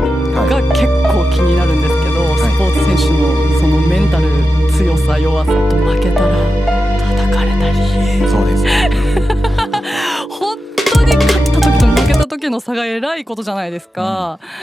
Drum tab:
HH |----------------|----------------|----------------|----------------|
SD |----------------|----------------|----------------|----------------|
BD |----------------|----------------|----------------|----------------|

HH |----------------|----------------|----------------|----------------|
SD |----------------|----------------|----------------|--------------oo|
BD |----------------|----------------|----------------|----------------|

HH |x-x-x-x-x-x-xxx-|
SD |-r-oor------o---|
BD |o---------o--o--|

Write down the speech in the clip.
はい、が結構気になるんですけど、はいスポーツ選手のそのメンタル強さ弱さと負けたら叩かれたりそうですよね。本当に勝った時と負けた時の差がえらいことじゃないですか。